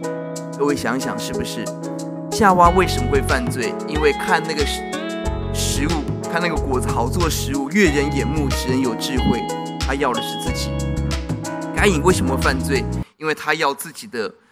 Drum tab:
SH |x-xxx-xxxxxxx-xx|x-xxx-xxxxxxx-xx|x-xxx-xxxxxxx-xx|x-xxx-xxxxxxx-xx|
CP |----------------|----x-------x---|----x-------x---|----x-------x---|
CG |----------------|-----O----------|-----O----O-----|-----O----------|
BD |----------------|o---o---o---o---|o---o---o---o---|o---o---o---o---|

SH |x-xxxxxxxxxxxxxx|
CP |----x-------x---|
CG |O----O----O-----|
BD |o---o---o---o---|